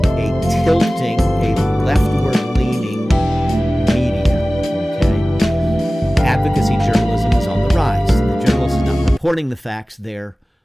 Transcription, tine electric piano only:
X:1
M:4/4
L:1/16
Q:"Swing 16ths" 1/4=78
K:Em
V:1 name="Tine electric piano"
[E,=F,CGA]4- [E,F,CGA] z [E,F,CGA]2 [G,D^FAB] [G,DFAB]6 z | [E,DEGe]6 z4 [E,DEGe]4- [E,DEGe] z | [G,DAB=f]6 z4 [G,DABf]2 [^C,^B,^C^E_e]3 z |]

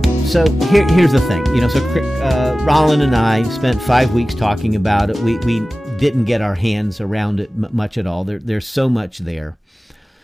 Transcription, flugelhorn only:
X:1
M:4/4
L:1/8
Q:1/4=106
K:C#m
V:1 name="Flugelhorn"
z2 G2 B2 c2 | G2 F2 E G2 z | z2 B2 c2 =d c- | c6 z2 |]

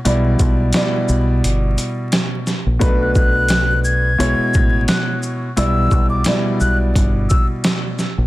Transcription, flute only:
X:1
M:4/4
L:1/16
Q:"Swing 16ths" 1/4=87
K:Glyd
V:1 name="Flute"
z16 | z f' f'4 ^g'6 f'2 z2 | e'3 d' z2 f' z3 e' z4 z |]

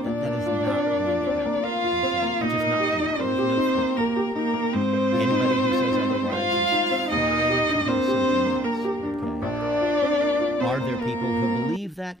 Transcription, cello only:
X:1
M:3/4
L:1/8
Q:1/4=77
K:Eb
V:1 name="Cello"
D4 F2 | E2 C2 B, B, | C4 F2 | E2 C2 B, z |
D3 C B,2 |]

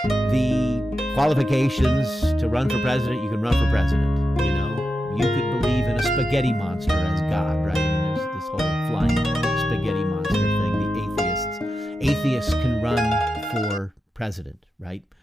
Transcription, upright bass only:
X:1
M:4/4
L:1/16
Q:1/4=70
K:Ab
V:1 name="Upright bass" clef=bass
A,,,8 E,, z E,,6 | D,,8 A,,, z A,,,6 | E,,8 E,, z B,,,6 | A,,,8 E,, z E,,6 |]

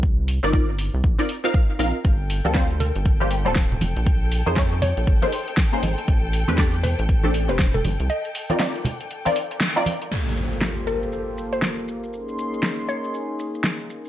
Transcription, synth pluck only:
X:1
M:4/4
L:1/16
Q:"Swing 16ths" 1/4=119
K:Gm
V:1 name="Synth pluck"
z16 | z6 B z4 c z4 | z6 _d4 z6 | z6 c z4 c2 A z2 |
e3 z12 z | z6 B z4 c z4 | z6 _d4 z6 |]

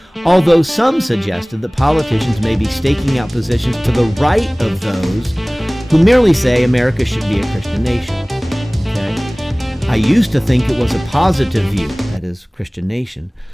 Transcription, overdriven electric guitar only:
X:1
M:4/4
L:1/16
Q:"Swing 16ths" 1/4=138
K:Am
V:1 name="Overdriven electric guitar"
z A, D A, G z D z C z G, z A, z3 | z A, D A, G z D z C z G, z A, z3 | z A, D A, G z D z C z G, z A, z3 | z A, D A, G z D z C z G, z A, z3 |
z A, D A, G z D z C z E z G z D z | z A, D A, G z D z C z G, z A, z3 | z A, D A, G z D z C z G, z A, z3 |]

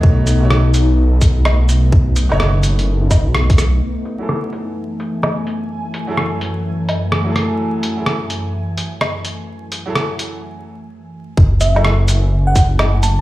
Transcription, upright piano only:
X:1
M:4/4
L:1/16
Q:"Swing 16ths" 1/4=127
K:F#dor
V:1 name="Upright piano"
[B,,A,Dc]3 [B,,A,Dc] z12 | z3 [B,,A,Dc] z12 | z3 [F,EGA] z12 | z3 [F,EGA] z8 z [F,EGA]3- |
[F,EGA]3 [F,EGA] z12 | z3 [F,EGA] z12 | z3 [F,EGA] z12 |]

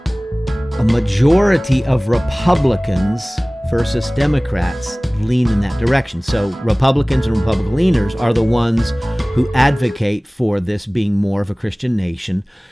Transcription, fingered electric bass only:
X:1
M:4/4
L:1/16
Q:"Swing 16ths" 1/4=72
K:A
V:1 name="Fingered electric bass" clef=bass
z A,,, C,,2 A,,,3 z A,,, z C,, A,,, F,,,2 z2 | z E,,, G,,,2 B,,,3 z G,,, z B,,, B,,, z4 | z A,,, C,,2 A,,,3 z A,,, z C,, A,,, F,,,2 z2 |]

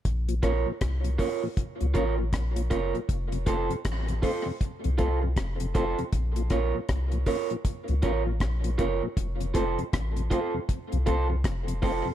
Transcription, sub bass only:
X:1
M:4/4
L:1/16
Q:"Swing 16ths" 1/4=79
K:Bbm
V:1 name="Sub bass" clef=bass
B,,,2 B,,, z C,,2 z3 D,, =A,,,2 B,,,2 G,,, z | F,,,2 F,,, z =A,,,2 z3 C,, C,,2 F,,,3 z | B,,,2 B,,, z C,,2 z3 D,, =A,,,2 B,,,2 G,,, z | F,,,2 F,,, z =A,,,2 z3 C,, C,,2 F,,,3 z |]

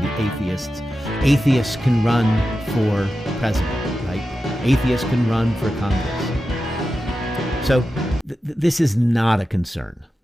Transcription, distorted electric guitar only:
X:1
M:4/4
L:1/8
Q:1/4=204
K:Bdor
V:1 name="Distorted electric guitar" clef=bass
[D,A,D] [D,A,D] z4 z [A,,E,A,] | [A,,E,A,] z6 [A,,E,A,] | [A,,E,A,] z6 z | [B,,F,B,] [B,,F,B,] z6 |
[B,,F,B,] [B,,F,B,] z6 | [E,,B,,E,]2 [E,,B,,] z [E,,B,,E,]2 [E,,B,,] z | [B,,F,B,]2 [B,,F,B,]2 [B,,F,] z [B,,F,] z |]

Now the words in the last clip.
The atheists, atheists can run for president, right? Atheists can run for Congress. So th- this is not a concern,